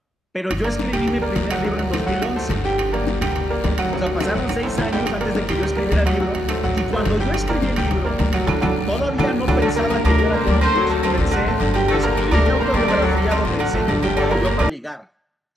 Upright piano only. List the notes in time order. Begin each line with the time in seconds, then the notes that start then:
0.65 A#3 A#4 D5
0.92 G3 G4 G5
1.22 A#3 A#4 D5
1.51 F#3 F#4 F#5
1.66 F#3 F#4 F#5
1.93 A3 A4 C5
2.06 F#3 F#4 F#5
2.36 A3 A4 C5
2.64 G3 G4 G5
2.92 A#3 A#4 D5
3.21 G3 G4 G5
3.50 A#3 A#4 D5
3.79 F#3 F#4 F#5
3.94 F#3 F#4 F#5
4.22 A3 A4 C5
4.35 F#3 F#4 F#5
4.65 A3 A4 C5
4.92 G3 G4 G5
5.21 A#3 A#4 D5
5.49 G3 G4 G5
5.77 A#3 A#4 D5
6.06 F#3 F#4 F#5
6.21 F#3 F#4 F#5
6.48 A3 A4 C5
6.64 F#3 F#4 F#5
6.93 A3 A4 C5
7.20 G3 G4 G5
7.49 A#3 A#4 D5
7.77 G3 G4 G5
8.04 A#3 A#4 D5
8.34 F#3 F#4 F#5
8.47 D4 F#4 A4
8.61 D4 F#4 A4
9.18 D4 F#4 A4
9.48 D4 F#4 A4
9.76 A#3 A#4 A#5
10.05 D4 D5 D6
10.33 A#3 A#4 A#5
10.62 C4 C5 C6
10.76 F#3 F#4 F#5
11.05 C4 C5 C6
11.33 F#4 F#5 F#6
11.48 A3 A4 A5
11.75 G3 G4 G5
12.03 A#3 A#4 A#5
12.32 D4 D5 D6
12.60 A#3 A#4 A#5
12.89 C4 C5 C6
13.03 F#3 F#4 F#5
13.31 C4 C5 C6
13.60 F#4 F#5 F#6
13.74 A3 A4 A5
14.03 G3 G4 G5
14.31 A#3 A#4 A#5
14.59 D4 D5 D6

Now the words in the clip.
Pero yo escribí mi primer libro en 2011, güey. O sea, pasaron seis años antes de que yo escribiera el libro. Y cuando yo escribí el libro, todavía no pensaba que yo era como Hitch. Pensé, escribí mi autobiografía donde enseño cómo hago yo para ligar.